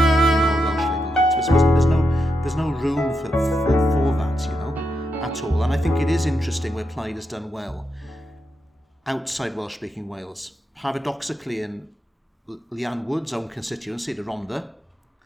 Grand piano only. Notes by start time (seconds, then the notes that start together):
Already playing: D3 A3 C#4 E4 F#4
0.78 G#5
1.16 F#5
1.48 E3 B3 C#4
1.53 F#4 G#4
2.97 G#4 E5
3.33 E4 C#5
3.52 B4
3.66 D3 A3
3.70 C#4 E4 F#4
5.83 E3 B3 C#4
5.89 F#4 G#4
8.00 A3 C#4 D4
8.07 E4 F#4
9.31 D4 B4
9.49 E4 C#5
9.67 G#4 E5
9.85 F#4 D5
10.03 E4 C#5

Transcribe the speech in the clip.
you know, a Welsh Labour light. There's, there's, there's no there's no room for for for that, you know at all. And I think it is interesting where Plaid has done well outside Welsh speaking Wales. Paradoxically, in Leanne Wood's own constituency, the Rhondda,